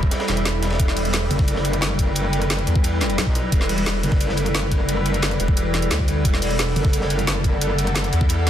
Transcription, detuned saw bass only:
0.28 0.78 E1 loud
0.80 1.29 E1 loud
2.67 3.17 E2 medium
3.52 4.02 E1 loud
5.40 5.90 E1 medium
5.91 6.24 D2 medium
6.25 6.75 E1 loud
8.13 8.49 E2 medium

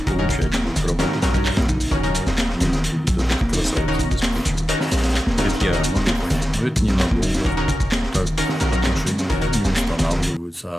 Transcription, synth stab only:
0.07 0.14 C#4 medium
0.07 0.14 D#4 medium
0.07 0.14 F#4 medium
0.07 0.14 A#4 medium
0.19 0.97 C#4 loud
0.19 0.97 D#4 medium
0.19 0.97 F#4 medium
0.19 0.97 A#4 loud
0.99 1.11 C#4 loud
0.99 1.11 D#4 medium
0.99 1.11 F#4 medium
0.99 1.11 A#4 loud
1.22 1.30 C#4 medium
1.22 1.30 D#4 medium
1.22 1.30 F#4 medium
1.22 1.30 A#4 medium
1.34 1.45 C#4 medium
1.34 1.45 D#4 medium
1.34 1.45 F#4 medium
1.34 1.45 A#4 medium
1.91 1.99 C#4 loud
1.91 1.99 D#4 medium
1.91 1.99 F#4 medium
1.91 1.99 A#4 loud
2.03 2.15 C#4 medium
2.03 2.15 D#4 medium
2.03 2.15 F#4 medium
2.03 2.15 A#4 loud
3.76 3.84 C#4 medium
3.76 3.84 D#4 medium
3.76 3.84 F#4 medium
3.76 3.84 A#4 medium
3.88 4.66 C#4 loud
3.88 4.66 D#4 medium
3.88 4.66 F#4 medium
3.88 4.66 A#4 loud
4.69 4.80 C#4 medium
4.69 4.80 D#4 medium
4.69 4.80 F#4 medium
4.69 4.80 A#4 loud
5.38 5.50 C#4 medium
5.38 5.50 D#4 medium
5.38 5.50 F#4 medium
5.38 5.50 A#4 medium
5.61 5.68 C#4 medium
5.61 5.68 D#4 medium
5.61 5.68 F#4 medium
5.61 5.68 A#4 loud
5.73 5.84 C#4 loud
5.73 5.84 D#4 medium
5.73 5.84 F#4 medium
5.73 5.84 A#4 loud
7.45 7.53 C#4 medium
7.45 7.53 D#4 medium
7.45 7.53 F#4 medium
7.45 7.53 A#4 medium
7.57 8.35 C#4 loud
7.57 8.35 D#4 medium
7.57 8.35 F#4 medium
7.57 8.35 A#4 loud
8.38 8.49 C#4 loud
8.38 8.49 D#4 medium
8.38 8.49 F#4 medium
8.38 8.49 A#4 loud
8.61 8.68 C#4 medium
8.61 8.68 D#4 medium
8.61 8.68 F#4 medium
8.61 8.68 A#4 medium
8.72 8.84 C#4 medium
8.72 8.84 D#4 medium
8.72 8.84 F#4 medium
8.72 8.84 A#4 medium
9.30 9.37 C#4 medium
9.30 9.37 D#4 medium
9.30 9.37 F#4 medium
9.30 9.37 A#4 loud
9.42 9.53 C#4 medium
9.42 9.53 D#4 medium
9.42 9.53 F#4 medium
9.42 9.53 A#4 loud

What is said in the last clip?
получать будет. Работать не надо, например. Меня будет этот красавец обеспечивать. Это я могу понять, но это ненадолго. Так отношения не устанавливаются.